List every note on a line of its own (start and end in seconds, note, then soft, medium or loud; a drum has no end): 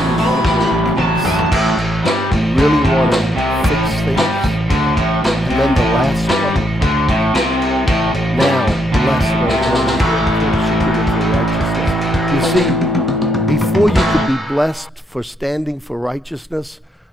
0.00 0.29 A1 loud
0.00 0.15 A2 medium
0.00 0.16 F#3 loud
0.18 0.42 A2 medium
0.18 0.42 F#3 medium
0.18 0.96 B5 loud
0.18 open hi-hat medium
0.44 0.64 A1 medium
0.44 0.92 A2 medium
0.44 0.92 G3 medium
0.44 kick loud
0.44 snare medium
0.59 snare medium
0.71 0.90 A1 medium
0.85 high tom medium
0.97 1.17 A1 medium
0.97 1.21 A2 medium
0.97 1.21 F#3 loud
0.97 1.24 A5 loud
0.97 mid tom medium
1.24 1.43 A1 medium
1.24 1.48 A2 medium
1.24 1.48 F#3 medium
1.24 1.51 A5 loud
1.24 floor tom loud
1.39 floor tom loud
1.51 1.76 A1 loud
1.51 1.76 A2 loud
1.51 kick loud
1.51 crash loud
1.51 crash medium
1.77 2.02 A1 medium
1.77 1.99 A2 medium
1.77 crash medium
2.04 2.29 G2 loud
2.04 2.30 G3 loud
2.04 snare loud
2.04 crash medium
2.31 2.56 A1 medium
2.31 2.52 A2 medium
2.31 kick medium
2.31 crash medium
2.58 2.82 D2 medium
2.58 2.83 D3 loud
2.58 kick loud
2.58 crash medium
2.84 3.09 A1 loud
2.84 3.09 A2 loud
2.84 kick medium
2.84 crash medium
3.11 3.35 A1 medium
3.11 3.32 A2 medium
3.11 snare loud
3.11 crash medium
3.36 3.61 C2 medium
3.36 3.62 C3 loud
3.36 crash medium
3.64 3.88 A1 loud
3.64 3.88 A2 loud
3.64 kick loud
3.64 crash medium
3.89 4.15 A1 medium
3.89 4.10 A2 medium
3.89 crash medium
4.16 4.41 G2 medium
4.16 4.42 G3 loud
4.16 snare loud
4.16 crash medium
4.44 4.68 A1 medium
4.44 4.64 A2 medium
4.44 kick medium
4.44 crash medium
4.70 4.95 D2 medium
4.70 4.95 D3 loud
4.70 kick loud
4.70 crash medium
4.96 5.21 A1 loud
4.96 5.22 A2 loud
4.96 kick medium
4.96 crash medium
5.23 5.48 A1 medium
5.23 5.44 A2 medium
5.23 snare loud
5.23 crash medium
5.50 5.75 C2 medium
5.50 5.75 C3 loud
5.50 crash medium
5.76 6.01 A1 loud
5.76 6.01 A2 loud
5.76 kick loud
5.76 crash medium
6.03 6.28 A1 medium
6.03 6.24 A2 medium
6.03 crash medium
6.29 6.54 G2 loud
6.29 6.54 G3 loud
6.29 snare loud
6.29 crash medium
6.55 6.80 A1 medium
6.55 6.76 A2 medium
6.55 kick medium
6.55 crash medium
6.81 7.07 D2 medium
6.81 7.07 D3 loud
6.81 kick loud
6.81 crash medium
7.09 7.33 A1 loud
7.09 7.34 A2 loud
7.09 kick medium
7.09 crash medium
7.34 7.84 C2 loud
7.34 7.86 C3 loud
7.34 snare loud
7.34 crash medium
7.62 crash medium
7.86 8.13 A1 loud
7.86 8.12 A2 loud
7.86 kick loud
7.86 crash medium
8.13 8.39 A1 medium
8.13 8.35 A2 medium
8.13 crash medium
8.39 8.66 G2 loud
8.39 8.66 G3 loud
8.39 snare loud
8.39 crash medium
8.66 8.92 A1 medium
8.66 8.88 A2 medium
8.66 kick medium
8.66 snare soft
8.66 crash medium
8.93 9.19 D2 medium
8.93 9.19 D3 loud
8.93 kick loud
8.93 crash medium
9.21 9.46 A1 medium
9.21 9.47 A2 loud
9.21 kick medium
9.21 crash medium
9.47 9.97 C2 loud
9.47 9.98 C3 loud
9.47 snare medium
9.61 snare medium
9.74 snare medium
9.87 snare loud
9.99 13.85 A1 loud
9.99 13.88 A2 loud
9.99 13.89 E3 medium
9.99 13.90 A3 loud
9.99 kick loud
9.99 crash loud
10.27 kick medium
10.27 crash soft
10.40 crash soft
10.53 kick medium
10.53 crash soft
10.67 crash soft
10.80 kick medium
10.80 crash medium
10.94 crash medium
11.07 kick medium
11.07 crash medium
11.21 crash medium
11.34 kick medium
11.34 crash soft
11.48 crash medium
11.61 kick medium
11.61 crash medium
11.74 crash medium
11.87 kick medium
11.87 crash soft
12.01 crash medium
12.14 kick medium
12.14 crash medium
12.28 crash medium
12.42 snare loud
12.55 snare medium
12.68 high tom medium
12.81 high tom loud
12.95 high tom loud
13.08 mid tom loud
13.22 mid tom loud
13.34 mid tom loud
13.48 mid tom medium
13.61 mid tom loud
13.75 floor tom loud
13.88 floor tom loud
13.95 14.18 A1 medium
13.95 14.19 A2 loud
13.95 14.20 E3 loud
13.95 14.21 A3 loud
13.95 kick loud
13.95 snare loud
13.95 crash loud